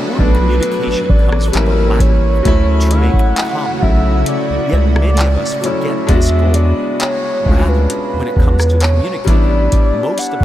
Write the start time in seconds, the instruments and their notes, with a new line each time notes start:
Already playing: grand piano F#3 A3 B3 D4, ambient pad F#3 F#4 A4 B4
0.15 analog synth bass B1, grand piano F#3 A3 B3, soft synth lead B4, kick
0.20 grand piano D4
0.63 closed hi-hat
0.86 analog synth bass A1
1.09 analog synth bass A1, soft synth lead D5, kick
1.32 cross-stick
1.48 soft synth lead A4
1.52 analog synth bass A1, grand piano G3 A#3 C#4, soft synth lead A#4, clap, closed hi-hat
1.57 grand piano E4
1.99 soft synth lead C#5, kick, closed hi-hat
2.43 analog synth bass D2, ambient pad C#3 A3 E4 F#4, grand piano F#3 A3 C#4, kick, closed hi-hat
2.48 grand piano E4
2.91 soft synth lead F#5, closed hi-hat
3.13 kick
3.36 clap, closed hi-hat
3.79 analog synth bass B1, grand piano C#3 F#3 A3, soft synth lead E5, kick
3.84 grand piano E4
4.26 soft synth lead D5, closed hi-hat
4.50 analog synth bass C#2
4.72 analog synth bass C#2
4.96 soft synth lead D5, cross-stick
5.17 clap, closed hi-hat
5.61 grand piano F#3 A3 C#4, soft synth lead C#5, closed hi-hat
5.66 grand piano E4
6.07 analog synth bass E2, grand piano G#3 B3 D4, soft synth lead E5, kick, closed hi-hat
6.12 grand piano F#4
6.54 soft synth lead D5, closed hi-hat
7.00 soft synth lead C#5, clap, closed hi-hat
7.43 analog synth bass D2, grand piano G#3 C#4 D4, kick
7.48 grand piano F4
7.54 grand piano F#4
7.69 soft synth lead B4
7.90 closed hi-hat
8.13 analog synth bass E2
8.36 analog synth bass E2, kick
8.60 cross-stick
8.80 soft synth lead C#5, clap, closed hi-hat
9.25 analog synth bass A1, grand piano G3 B3 D4, soft synth lead D5, kick, closed hi-hat
9.29 grand piano E4
9.72 kick, closed hi-hat
10.18 soft synth lead F#5, closed hi-hat
10.40 kick